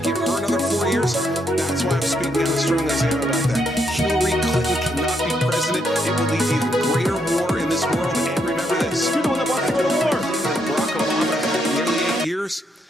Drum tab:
HH |xxoxxxoxxxoxxxox|xxoxxxoxxxoxxxox|xxoxxxoxxxoxxxox|xxoxxxoxxxoxxxox|
T2 |---------o------|-o---------o---o|---------o------|-o---------o---o|
BD |----------------|----------------|----------------|----------------|

HH |xxoxxxoxxxoxxxox|xxoxxxoxxxoxxxox|xxoxxxoxxxoxxxox|
T2 |---------o------|-o---------o---o|---------o------|
BD |o---o---o---o---|o---o---o---o---|o-o-o-o-o-o-o-o-|